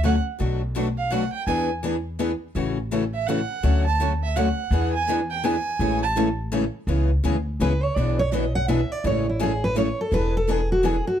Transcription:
Already playing: upright bass D2
0.03 steel-string acoustic guitar D3 F#3 A3 C#4 F#4 A4, violin F#5
0.40 upright bass B1, steel-string acoustic guitar B2 F#3 A3 D4 F#4 B4
0.76 steel-string acoustic guitar B2 F#3 A3 D4 F#4 B4
0.98 violin F5
1.12 steel-string acoustic guitar B2 F#3 A3 D4 F#4 B4, violin F#5
1.33 violin G5
1.46 upright bass E2, steel-string acoustic guitar E3 B3 D4 G#4, violin G#5
1.51 steel-string acoustic guitar B4
1.85 steel-string acoustic guitar E3 B3 D4 G#4 B4
2.19 steel-string acoustic guitar E3 B3 D4 G#4 B4
2.55 upright bass A1, steel-string acoustic guitar C#3 E3 A3 C#4 F#4 A4
2.91 steel-string acoustic guitar C#3 E3 A3 C#4 F#4 A4
3.14 violin E5
3.27 steel-string acoustic guitar C#3 E3 A3 C#4 F#4 A4, violin F#5
3.63 upright bass D2, steel-string acoustic guitar D3 F#3 A3 C#4 F#4 A4
3.85 violin A5
4.01 steel-string acoustic guitar D3 F#3 A3 C#4 F#4 A4
4.23 violin E5
4.36 steel-string acoustic guitar D3 F#3 A3 C#4 F#4 A4, violin F#5
4.71 upright bass E2, steel-string acoustic guitar E3 B3 D4 G#4 B4
4.94 violin G#5
5.08 steel-string acoustic guitar E3 B3 D4 G#4 B4
5.30 violin G5
5.44 steel-string acoustic guitar E3 B3 D4 G#4 B4, violin G#5
5.79 upright bass A1, steel-string acoustic guitar C#3 E3 G#3 A3 C#4 E4 G#4 A4
6.02 violin A5
6.16 steel-string acoustic guitar C#3 E3 G#3 A3 C#4 E4 G#4 A4
6.52 steel-string acoustic guitar C#3 E3 G#3 A3 C#4 E4 G#4 A4
6.87 upright bass C#2, steel-string acoustic guitar C#3 E3 G#3 B3 C#4 E4 G#4
7.24 upright bass D2, steel-string acoustic guitar C#3 E3 G#3 B3 C#4 E4 G#4
7.60 upright bass C#2, steel-string acoustic guitar C#3 E3 G#3 B3 C#4 E4 G#4 B4
7.83 steel-string acoustic guitar C#5
7.96 upright bass B1, steel-string acoustic guitar B2 E3 B3 D4 G#4 B4 D5
8.19 steel-string acoustic guitar C#5
8.31 steel-string acoustic guitar B2 E3 B3 D4 G#4 B4 D#5
8.55 steel-string acoustic guitar F#5
8.68 steel-string acoustic guitar B2 E3 B3 D4 G#4 B4 E5
8.92 steel-string acoustic guitar D5
9.04 upright bass A1, steel-string acoustic guitar C#3 E3 G#3 A3 C#4 E4 G#4 A4 C#5
9.29 steel-string acoustic guitar E4
9.40 steel-string acoustic guitar C#3 E3 G#3 A3 C#4 E4 G#4 A4
9.64 steel-string acoustic guitar B4
9.75 steel-string acoustic guitar C#3 E3 G#3 A3 C#4 E4 G#4 A4 C#5
10.01 steel-string acoustic guitar A4
10.11 upright bass E1, steel-string acoustic guitar E3 B3 D4 G#4 B4
10.37 steel-string acoustic guitar A4
10.47 steel-string acoustic guitar E3 B3 D4 G#4 B4
10.72 steel-string acoustic guitar F#4
10.84 steel-string acoustic guitar E3 B3 D4 G#4 B4
11.07 steel-string acoustic guitar F#4

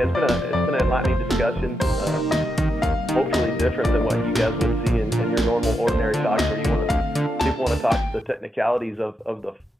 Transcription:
Already playing: string machine C3 F3 A3 F4, grand piano C5
0.04 analog synth bass F2
0.15 grand piano D5
0.29 analog synth bass F1, snare
0.53 analog synth bass F2, grand piano D5
0.78 analog synth bass F1, grand piano C5, kick
1.04 analog synth bass F2, grand piano C5, kick
1.29 analog synth bass F1, grand piano A4, snare
1.56 analog synth bass F1
1.80 analog synth bass D#2, string machine C3 G3 A#3 D#4, analog polysynth D#4 G4 A#4, grand piano C5, kick, closed hi-hat, crash
2.07 analog synth bass D#3, analog polysynth D#4 G4 A#4, closed hi-hat
2.31 analog synth bass D#2, grand piano D#5, snare, closed hi-hat
2.58 analog synth bass D#3, kick, closed hi-hat
2.82 analog synth bass D#2, grand piano F5, kick, closed hi-hat
3.09 analog synth bass D#3, analog polysynth D#4 G4 A#4, closed hi-hat
3.33 analog synth bass D#2, grand piano D#5, snare, closed hi-hat
3.60 analog synth bass D#2, closed hi-hat
3.84 analog synth bass A#1, string machine D3 F3 F4, analog polysynth D4 F4 A#4, grand piano D5, kick, closed hi-hat
4.10 analog synth bass A#2, analog polysynth D4 F4 A#4, closed hi-hat
4.35 analog synth bass A#1, snare, closed hi-hat
4.61 analog synth bass A#2, kick, closed hi-hat
4.87 analog synth bass A#1, kick, closed hi-hat
5.12 analog synth bass A#2, analog polysynth D4 F4 A#4, closed hi-hat
5.37 analog synth bass A#1, snare, closed hi-hat
5.63 analog synth bass A#1, open hi-hat
5.87 analog synth bass D2, string machine D3 A3 C4, analog polysynth D4 F4 A4, grand piano C5, kick, closed hi-hat
6.14 analog polysynth D3 F4 A4, analog synth bass D3, closed hi-hat
6.38 analog synth bass D2, grand piano D#5, snare, closed hi-hat
6.64 analog synth bass D3, kick, closed hi-hat
6.89 analog synth bass D2, grand piano F5, kick, closed hi-hat
7.15 analog synth bass D3, analog polysynth D4 F4 A4, closed hi-hat
7.40 analog synth bass D2, grand piano A5, snare, closed hi-hat
7.66 analog synth bass D2, open hi-hat
7.90 grand piano G5, kick, snare

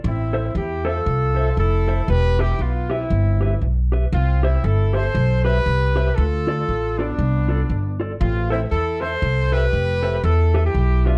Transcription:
0.04 upright bass A1, horn section C4 E4
0.33 clean electric guitar A4 C5 E5
0.55 upright bass E2, horn section E4 G4
0.85 horn section F4 A4, clean electric guitar A4 C5 E5
1.06 upright bass C2
1.35 clean electric guitar A4 C5 E5
1.57 upright bass F1, horn section E4 A4
1.88 clean electric guitar A4 C5 E5
2.08 upright bass E1, horn section G4 B4
2.39 horn section E4 G4, clean electric guitar G4 B4 E5
2.59 upright bass B1, horn section B3 F4
2.90 horn section C4 E4, clean electric guitar G4 B4 E5
3.10 upright bass G1
3.41 clean electric guitar G4 B4 E5
3.61 upright bass B1, muted clean electric guitar stroke
3.92 clean electric guitar G4 B4 E5
4.12 upright bass C2, horn section C4 F4
4.43 horn section C4 E4, clean electric guitar G4 C5 E5
4.64 upright bass G1, horn section E4 A4
4.93 clean electric guitar G4 C5 E5, horn section A4 C5
5.15 upright bass B1
5.44 clean electric guitar G4 C5 E5, horn section G4 B4
5.66 upright bass C2
5.96 clean electric guitar G4 C5 E5
6.16 upright bass D2, horn section F4 A4
6.47 clean electric guitar F4 A4 D5
6.68 upright bass A1
6.99 horn section B3 D4, clean electric guitar F4 A4 D5
7.18 upright bass C2
7.48 clean electric guitar F4 A4 D5
7.69 upright bass G1, muted clean electric guitar stroke
8.00 clean electric guitar F4 A4 D5
8.21 upright bass A1, horn section C4 F4
8.50 horn section C4 E4, clean electric guitar A4 C5 E5
8.71 upright bass E2, horn section E4 A4
9.01 clean electric guitar A4 C5 E5, horn section A4 C5
9.22 upright bass C2
9.52 horn section G4 B4, clean electric guitar A4 C5 E5
9.73 upright bass F1
10.03 clean electric guitar A4 C5 E5
10.24 upright bass E2, horn section E4 A4
10.54 clean electric guitar G4 B4 E5
10.66 horn section E4 G4
10.74 upright bass B1
11.06 horn section D4 F4, clean electric guitar G4 B4 E5

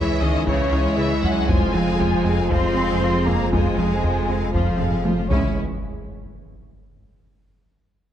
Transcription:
Already playing: analog synth bass C#2, double bass section C#2, sub bass C#2, synth arpeggio sound E3, cello section E3, viola section E3 E4, analog synth pad E3 G#3 G#4 C#5, french horn section G#3 E4, violin section E4 C#5 E5
0.21 analog synth bass C#2, cello section D#3, synth arpeggio sound E3, viola section G#3 C#4, violin section G#4 D#5 E5
0.46 analog synth bass C#2, cello section C#3, synth arpeggio sound C#3, viola section E3 E4, violin section E4 C#5, taiko
0.71 analog synth bass C#2, viola section G#3 C#4, synth arpeggio sound C#4, violin section G#4 E5, taiko rim
0.97 analog synth bass C#3, cello section E3, viola section E3 E4, violin section E4 C#5 E5
1.23 analog synth bass C#2, cello section F#3, viola section G#3 C#4, synth arpeggio sound C#4, violin section G#4 E5 F#5, taiko low
1.48 sub bass F1, analog synth bass F2, double bass section F2, viola section F3 F4, synth arpeggio sound F3, analog synth pad F3 G#3 G#4 C5, cello section G#3, french horn section G#3 F4, violin section F4 C5 G#5, taiko
1.74 analog synth bass F3, viola section G#3 C4, synth arpeggio sound C4, violin section G#4 F5, taiko low
2.00 analog synth bass F2, viola section F3 F4, synth arpeggio sound G#3, violin section F4 C5, taiko low
2.25 analog synth bass F2, viola section G#3 C4, synth arpeggio sound G#3, violin section G#4 F5
2.50 analog synth bass F2, viola section F3 F4, synth arpeggio sound F3, cello section C4, violin section F4 C5 C6, taiko
2.76 analog synth bass F2, viola section G#3 C4, synth arpeggio sound F4, violin section G#4 F5
3.01 viola section F3 F4, analog synth bass F3, violin section F4 C5
3.26 analog synth bass F2, viola section G#3 C4, cello section A#3, synth arpeggio sound F4, violin section G#4 F5 A#5, taiko low
3.52 analog synth bass F2, viola section F3 F4, synth arpeggio sound F3, cello section G#3, violin section F4 C5 G#5, taiko
3.77 analog synth bass F3, viola section G#3 C4, synth arpeggio sound C4, violin section G#4 F5, taiko low
4.03 analog synth bass F2, viola section F3 F4, synth arpeggio sound G#3, violin section F4 C5, taiko low
4.29 analog synth bass F2, viola section G#3 C4, synth arpeggio sound G#3, violin section G#4 F5
4.53 analog synth bass F2, viola section F3 F4, cello section F3, synth arpeggio sound F3, violin section F4 C5 F5, taiko
4.79 analog synth bass F2, viola section G#3 C4, synth arpeggio sound F4, violin section G#4 F5, taiko low-mid
5.05 viola section F3 F4, analog synth bass F3, violin section F4 C5, taiko high
5.29 double bass section C#2, sub bass C#2, analog synth pad E3 G#3 G#4 C#5, viola section G#3, french horn section G#3 E4, cello section C#4, violin section E4 C#5, taiko, impact

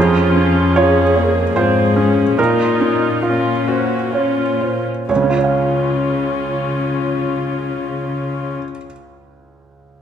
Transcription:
Already playing: cello section F2, felt piano F2 G#4, viola section C#4 F4
0.36 felt piano C#4
0.76 viola section C#4 G#4, felt piano F4 C#5
1.16 viola section A#3, felt piano C#5
1.56 cello section G#2, viola section C4 G#4, felt piano F4 C5
1.96 felt piano C#4, viola section C#4
2.38 cello section A#2, felt piano A#2 A#4, viola section D#4 F4
2.80 felt piano C#4
3.22 viola section C#4 F4, felt piano F4
3.68 viola section F#4, felt piano C5
4.13 viola section C#4 F4, felt piano C#5
4.61 felt piano C5
5.07 felt piano C#2 C#5, cello section C#3, viola section C#4 F4
5.16 felt piano C#3
5.23 felt piano C#4
5.30 felt piano F4
5.37 felt piano C#5
5.44 felt piano F5

